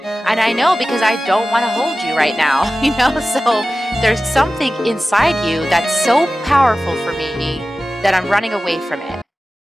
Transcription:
0.03 accordion G#3, violin D#5
0.23 accordion F#3, violin D#5
0.45 accordion F3, five-string banjo A#3 C#4 F4 G#4, violin C#5
0.54 accordion G#3, violin F5
0.80 accordion C#4, violin A#5
0.86 five-string banjo A#3 C#4 F4 G#4, accordion C#4, violin G#5
1.23 accordion A#3, violin F#5
1.30 accordion G#3, violin F5
1.75 five-string banjo A#3 C#4 F4 G#4
1.95 accordion A#3, violin F#5
2.17 accordion G#3, five-string banjo A#3 C#4 F4 G#4, violin F5
2.39 accordion C4, violin G#5
2.62 upright bass F1, accordion A3, violin F5
3.07 accordion A3, five-string banjo C4 D#4 F4 A4, violin D#5
3.19 accordion A3, violin F5
3.50 five-string banjo C4 D#4 F4 A4, accordion C4, violin A5
3.63 accordion A#3, violin F#5
3.92 upright bass C2, accordion A3, violin F5
4.05 accordion F#3, violin D#5
4.35 accordion D#3, five-string banjo C4 D#4 F4 A4, violin C5
4.78 five-string banjo C4 D#4 F4 A4
5.19 upright bass A#1, accordion G#3, violin D#5
5.61 accordion F3, five-string banjo A#3 C#4 F4 G#4, violin C#5
5.72 accordion G#3, violin F5
5.82 accordion F#3, violin D#5
6.03 accordion F3, five-string banjo A#3 C#4 F4 G#4, violin C#5
6.24 accordion D#3, violin C5
6.46 upright bass F2, accordion C#3, violin A#4
6.91 five-string banjo A#3 C#4 F4 G#4
7.12 upright bass C#2
7.34 upright bass C2, five-string banjo A#3 C#4 F4 G#4
7.56 upright bass A#1, accordion C#4, violin A#4
7.77 upright bass A#1, accordion F4, violin C#5
8.00 accordion F#4, violin D#5
8.22 five-string banjo A#3 C#4 F4 G#4, accordion F4, violin C#5
8.44 accordion F4, violin C#5
8.66 five-string banjo A#3 C#4 F4 G#4, accordion F4, violin C5
8.89 accordion C#4, violin A#4
9.10 upright bass F2, accordion G#3, violin F4

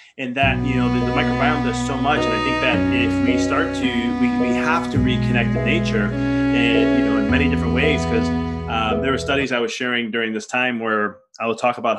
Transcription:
0.43 grand piano B1, cello B3
1.01 grand piano F#4 B4 D#5
2.16 cello D#4, grand piano F#4 B4 D#5
2.73 grand piano F#2, cello C#4
3.27 grand piano F#4 B4 D#5
3.83 cello B3
4.40 grand piano F#4 B4 D#5
4.96 grand piano B1, cello G#3
5.55 grand piano G#4 B4 E5
6.15 cello C#4
6.74 grand piano G#4 B4 E5
7.29 grand piano E2, cello B3
7.83 grand piano G#4 B4 E5
8.91 grand piano G#4 B4 E5

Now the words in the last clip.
and that you know the, the microbiome does so much. And I think that if we start to, we we have to reconnect in nature, and you know, in many different ways because um, there were studies I was sharing during this time where I will talk about